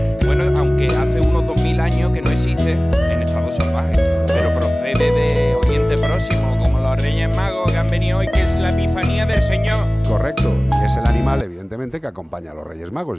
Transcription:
Already playing: steel-string acoustic guitar E3 A3 C#4 E4, clean electric guitar C#5
0.19 fingered electric bass C#2, steel-string acoustic guitar C#3 E3 G#3 D#4 E4, kick, closed hi-hat
0.23 clean electric guitar F#4
0.56 closed hi-hat
0.87 fingered electric bass A#1, steel-string acoustic guitar E3 G#3 D#4 E4, cross-stick, closed hi-hat
1.20 steel-string acoustic guitar G#3 D#4 E4, kick, closed hi-hat
1.54 fingered electric bass B1, steel-string acoustic guitar F#3 B3 D#4, closed hi-hat
1.59 steel-string acoustic guitar F#4
1.88 steel-string acoustic guitar B3 D#4 F#4, closed hi-hat
2.22 fingered electric bass B1, steel-string acoustic guitar F#3 B3 D#4 F#4, cross-stick, closed hi-hat
2.57 fingered electric bass E2, steel-string acoustic guitar E2 B2 E3 G#3 B3 E4, closed hi-hat
2.93 clean electric guitar D#5, kick, closed hi-hat
3.27 closed hi-hat
3.58 fingered electric bass E2, steel-string acoustic guitar E3 G#3 B3, clean electric guitar C#5, cross-stick, closed hi-hat
3.63 steel-string acoustic guitar E4
3.93 steel-string acoustic guitar E3 G#3 B3 E4, kick, closed hi-hat
3.98 clean electric guitar C#5
4.27 steel-string acoustic guitar E3 G#3 B3 E4, clean electric guitar D#5, closed hi-hat
4.60 steel-string acoustic guitar E3 G#3 B3 E4, closed hi-hat
4.94 fingered electric bass A#1, steel-string acoustic guitar E3 G#3, cross-stick, closed hi-hat
4.98 steel-string acoustic guitar B3 E4, clean electric guitar B4
5.29 closed hi-hat
5.36 clean electric guitar B4
5.62 fingered electric bass A1, steel-string acoustic guitar A2 E3 A3 C#4 E4, kick, closed hi-hat
5.69 clean electric guitar A4
5.97 closed hi-hat
6.03 clean electric guitar E5
6.30 fingered electric bass A1, steel-string acoustic guitar E3 A3 C#4 E4, cross-stick, closed hi-hat
6.65 steel-string acoustic guitar A3 C#4 E4, kick, closed hi-hat
6.98 steel-string acoustic guitar E3 A3 C#4 E4, closed hi-hat
7.31 steel-string acoustic guitar A3 C#4 E4, closed hi-hat
7.65 fingered electric bass A1, steel-string acoustic guitar E3 A3 C#4 E4, cross-stick, closed hi-hat
8.02 closed hi-hat
8.27 clean electric guitar D#5
8.33 fingered electric bass E1, steel-string acoustic guitar E2 B2 E3 G#3 B3 E4, clean electric guitar E5, kick, closed hi-hat
8.69 closed hi-hat
9.01 fingered electric bass E1, steel-string acoustic guitar E3 G#3 B3 E4, cross-stick, closed hi-hat
9.33 fingered electric bass A1, steel-string acoustic guitar C#4 E4, clean electric guitar D#5, kick, closed hi-hat
9.38 steel-string acoustic guitar A3
9.67 steel-string acoustic guitar E3 A3 C#4, clean electric guitar E5, closed hi-hat
9.72 steel-string acoustic guitar E4
10.04 steel-string acoustic guitar A3 C#4 E4, closed hi-hat
10.38 fingered electric bass C2, steel-string acoustic guitar E3 A3 C#4 E4, cross-stick, closed hi-hat
10.72 clean electric guitar G#5, closed hi-hat
11.05 fingered electric bass C#2, steel-string acoustic guitar C#3 E3 G#3 D#4 E4, kick, closed hi-hat

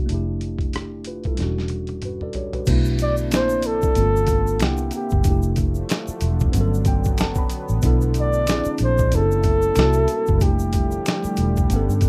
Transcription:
Already playing: tine electric piano A#3 D4 F#4
0.06 tine electric piano A3 D4, closed hi-hat
0.10 fingered electric bass F1, tine electric piano E4
0.15 tine electric piano G4
0.41 closed hi-hat
0.59 kick, closed hi-hat
0.73 tine electric piano D4 G4, cross-stick, closed hi-hat
1.04 tine electric piano F4 B4, closed hi-hat
1.24 tine electric piano E4 A4, kick, closed hi-hat
1.35 fingered electric bass E1, tine electric piano G3 C#4, closed hi-hat
1.40 tine electric piano D4 F#4, snare
1.58 snare
1.68 closed hi-hat, high tom
1.87 closed hi-hat, high tom
2.02 tine electric piano F#4 B4, closed hi-hat, mid tom
2.21 tine electric piano A4 D5, mid tom
2.33 tine electric piano G4 C#5, closed hi-hat, floor tom
2.53 tine electric piano F#4 B4, closed hi-hat, floor tom
2.66 fingered electric bass B1, tine electric piano A3 B3 D4, analog synth pad D4, kick, closed hi-hat, crash, shaker
2.71 tine electric piano E4
2.85 shaker
2.99 flugelhorn D5, closed hi-hat, shaker
3.17 shaker
3.30 fingered electric bass A#1, tine electric piano A#3 C4 D4, finger snap, snare, closed hi-hat, shaker
3.34 tine electric piano E4, flugelhorn C5
3.49 shaker
3.62 flugelhorn A4, closed hi-hat, shaker
3.82 kick, shaker
3.95 fingered electric bass G1, tine electric piano A3 B3 C#4, closed hi-hat, shaker
3.99 tine electric piano F4
4.16 shaker
4.27 kick, closed hi-hat, shaker
4.47 shaker
4.59 fingered electric bass C2, tine electric piano A#3 D4 E4, flugelhorn G4, finger snap, snare, closed hi-hat, shaker
4.63 tine electric piano F#5
4.77 shaker
4.91 closed hi-hat, shaker
4.96 flugelhorn G4
5.10 fingered electric bass F#1, kick, shaker
5.22 fingered electric bass F1, analog synth pad D3 F3, tine electric piano G3 D4, kick, closed hi-hat, shaker
5.26 analog synth pad A3, tine electric piano A3 E4
5.30 tine electric piano G4
5.43 shaker
5.56 kick, closed hi-hat, shaker
5.75 shaker
5.89 finger snap, snare, closed hi-hat, shaker
6.08 muted fingered electric bass stroke, shaker
6.21 fingered electric bass E1, closed hi-hat, shaker
6.40 kick, shaker
6.52 fingered electric bass G1, analog synth pad F#3 B3, tine electric piano B3 C#4, closed hi-hat, shaker
6.57 tine electric piano F#3 A4
6.74 shaker
6.85 tine electric piano G5, kick, closed hi-hat, shaker
7.04 kick, shaker
7.18 fingered electric bass F#1, tine electric piano A5, finger snap, snare, closed hi-hat, shaker
7.35 tine electric piano B5, kick, shaker
7.50 closed hi-hat, shaker
7.69 fingered electric bass A1, shaker
7.82 fingered electric bass B1, tine electric piano B3 D4 E4, analog synth pad D4, kick, closed hi-hat, shaker
7.86 tine electric piano A4
8.01 shaker
8.14 closed hi-hat, shaker
8.20 flugelhorn D5
8.33 shaker
8.47 fingered electric bass A#1, tine electric piano C4 D4 E4, finger snap, snare, closed hi-hat, shaker
8.52 tine electric piano G#4
8.65 muted fingered electric bass stroke, shaker
8.78 fingered electric bass A#1, closed hi-hat, shaker
8.83 flugelhorn C5
8.98 kick, shaker
9.11 fingered electric bass F#1, tine electric piano B3 C#4 E4, flugelhorn A4, closed hi-hat, shaker
9.16 tine electric piano G#4
9.22 tine electric piano A4
9.32 shaker
9.43 kick, closed hi-hat, shaker
9.62 shaker
9.75 fingered electric bass C2, analog synth pad G3, tine electric piano A#3 D4 E4, finger snap, snare, closed hi-hat, shaker
9.80 tine electric piano F#4
9.93 shaker
10.08 closed hi-hat, shaker
10.27 fingered electric bass F#1, kick, shaker
10.38 fingered electric bass F1, analog synth pad D3 F3 A3, tine electric piano A3 D4, kick, closed hi-hat, shaker
10.43 tine electric piano E4 G4, flugelhorn G4
10.59 shaker
10.73 kick, closed hi-hat, shaker
10.91 shaker
11.06 finger snap, snare, closed hi-hat, shaker
11.24 muted fingered electric bass stroke, shaker
11.37 fingered electric bass E1, closed hi-hat, shaker
11.57 kick, shaker
11.68 fingered electric bass G1, tine electric piano A3 C#4, analog synth pad B3 F#5, closed hi-hat, shaker
11.73 tine electric piano B3 A4 F#5
11.89 fingered electric bass G2, shaker
12.01 fingered electric bass G1, kick, closed hi-hat, shaker

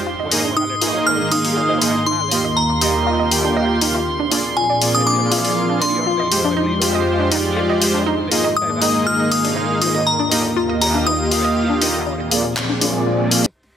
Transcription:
Already playing: synth texture C6
0.07 analog synth pad G#2 D#3 A#3 G#4 D#5, synth pluck F4
0.20 synth pluck D#5
0.31 supersaw synth A#3 D#4 G#4 D#5, open hi-hat
0.44 synth pluck D4
0.56 synth pluck D#4, synth bell D#6
0.81 supersaw synth A#3 D#4 G#4 D#5, synth pluck F4, open hi-hat
0.94 synth pluck D#5
1.07 synth bell F6
1.19 synth pluck D4
1.31 supersaw synth A#3 D#4 G#4 F5, synth pluck D#4, synth bell D#6, open hi-hat
1.45 open hi-hat
1.56 synth pluck F4
1.69 synth pluck D#5
1.82 supersaw synth A#3 D#4 G#4 D#5, open hi-hat
1.95 synth pluck D4
2.06 analog synth pad D#2 A#3 G4 F5, synth pluck D#4, synth bell C6
2.31 supersaw synth A#3 F4 G4 D#5, synth pluck F4, open hi-hat
2.45 synth pluck D#5
2.57 synth bell A#5
2.70 synth pluck D4
2.81 supersaw synth A#3 F4 G4 D#5, synth pluck D#4, open hi-hat
3.06 synth pluck F4
3.20 synth pluck D#5
3.31 supersaw synth A#3 F4 G4 G5, open hi-hat
3.44 synth pluck D4
3.56 synth pluck D#5
3.81 supersaw synth A#3 F4 G4 F5, synth pluck D#4, open hi-hat
3.94 synth pluck F4
4.07 analog synth pad A#2 F3 C4 G#4 D5
4.20 synth pluck D4
4.32 supersaw synth A#3 F4 G#4 D5, synth pluck D4, open hi-hat
4.57 synth pluck F4, synth bell G#5
4.70 synth pluck D5
4.82 supersaw synth A#3 F4 G#4 D5, open hi-hat
4.95 synth pluck D4, synth bell D#6
5.07 synth pluck D4, synth bell D6
5.32 supersaw synth A#3 F4 G#4 F5, synth pluck F4, open hi-hat
5.45 synth pluck D5, open hi-hat
5.70 synth pluck D4
5.82 supersaw synth A#3 G#4 D5, synth pluck D4, synth bell C6, open hi-hat
6.07 analog synth pad F2 G#3 G4 C5, synth pluck F4
6.20 synth pluck D#5
6.32 supersaw synth G#3 F4 G4 C5, open hi-hat
6.45 synth pluck D4
6.57 synth pluck D#4
6.82 supersaw synth G#3 F4 G4 C5, synth pluck F4, open hi-hat
6.95 synth pluck D#5
7.20 synth pluck D4
7.32 supersaw synth G#3 F4 G4 D5, synth pluck D#4, open hi-hat
7.57 synth pluck F4
7.70 synth pluck D#5
7.82 supersaw synth G#3 F4 G4 C5, open hi-hat
7.94 synth pluck D4
8.06 analog synth pad G#2 D#3 A#3 G#4 D#5, synth pluck D#4
8.31 supersaw synth A#3 D#4 G#4 D#5, synth pluck F4, open hi-hat
8.44 synth pluck D#5
8.56 synth bell D#6
8.69 synth pluck D4
8.81 supersaw synth A#3 D#4 G#4 D#5, synth pluck D#4, open hi-hat
9.06 synth pluck F4, synth bell F6
9.19 synth pluck D#5
9.32 supersaw synth A#3 D#4 G#4 F5, synth bell D#6, open hi-hat
9.44 synth pluck D4, open hi-hat
9.56 synth pluck D#4
9.81 supersaw synth A#3 D#4 G#4 D#5, synth pluck F4, synth bell D#6, open hi-hat
9.95 synth pluck D#5
10.07 analog synth pad D#2 A#3 G4 F5, synth bell A#5
10.19 synth pluck D4
10.31 supersaw synth A#3 F4 G4 D#5, synth pluck D#4, open hi-hat
10.56 synth pluck F4
10.69 synth pluck D#5
10.82 supersaw synth A#3 F4 G4 D#5, synth bell A#5, open hi-hat
10.94 synth pluck D4
11.06 synth pluck D#4, synth bell D#6
11.31 supersaw synth A#3 F4 G4 F5, synth pluck F4, open hi-hat
11.44 synth pluck D#5
11.69 synth pluck D4
11.81 supersaw synth A#3 F4 G4 D#5, synth pluck D#4, open hi-hat
12.06 analog synth pad A#2 F3 C4 G#4 D5, synth pluck D4, riser
12.31 supersaw synth A#3 F4 G#4 D5, synth pluck F4, open hi-hat
12.44 synth pluck D5
12.57 clap
12.69 synth pluck D4
12.81 supersaw synth A#3 F4 G#4 D5, synth pluck D4, open hi-hat
13.06 synth pluck F4
13.19 synth pluck D5
13.31 supersaw synth A#3 F4 G#4 F5, open hi-hat

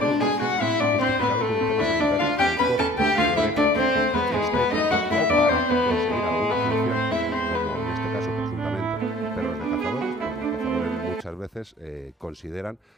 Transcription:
0.00 cello B2, viola G#3, violin D4 D5
0.21 cello B2, viola G#3, violin G#4 G#5
0.41 cello B2, viola G#3, violin F#4 F#5
0.60 cello A2, viola C4, violin E4 E5
0.80 cello A2, viola C4, violin D4 D5
1.00 cello A2, viola C4, violin C4 C5
1.20 cello A2, violin B3 B4, viola C4
1.39 cello A2, violin A3 A4, viola C4
1.60 cello A2, viola C4
1.80 cello D2, viola D4, violin E4 E5
1.99 cello D2, viola D4, violin D4 D5
2.19 cello D2, viola D4, violin F4 F5
2.38 cello E2, viola C#4, violin G4 G5
2.59 cello E2, viola C#4, violin B4 B5
2.79 cello E2, viola C#4, violin A4 A5
2.98 cello D2, viola A3, violin G4 G5
3.17 cello D2, viola A3, violin F4 F5
3.36 cello D2, viola A3, violin E4 E5
3.56 cello D2, viola A3, violin D4 D5
3.75 cello D2, viola A3, violin C4 C5
3.95 cello D2, viola A3
4.14 cello E2, viola G#3, violin B3 B4
4.33 cello E2, violin G#3 G#4, viola G#3
4.53 cello E2, viola G#3, violin B3 B4
4.71 cello F#2, viola A3, violin D#4 D#5
4.91 cello F#2, viola A3, violin F#4 F#5
5.10 cello F#2, viola A3, violin E4 E5
5.30 cello E2, viola B3, violin D4 D5
5.49 cello E2, viola B3, violin C4 C5
5.70 cello E2, violin B3 B4, viola B3
5.90 cello E2, violin A3 A4, viola B3
6.10 cello E2, violin G#3 G#4, viola B3
6.30 cello E2, viola B3
6.50 cello A2, violin B3 B4, viola C4
6.70 violin A3 A4
6.91 violin C4 C5
7.11 cello E2, viola G#3, violin E4 E5
7.32 violin C4 C5
7.53 violin B3 B4
7.74 cello A2, violin A3 A4, viola C4
8.37 viola C4
8.58 viola D4
8.79 viola E4
9.00 viola A3, cello B3, violin A4 C5
9.21 cello A3
9.41 cello C4
9.61 viola B3, cello D4, violin G#4 B4
9.81 cello G#4
10.01 cello F#4
10.21 viola A3, cello E4, violin A4 C5
10.41 cello D4
10.60 cello C4
10.80 cello B3
11.01 cello A3

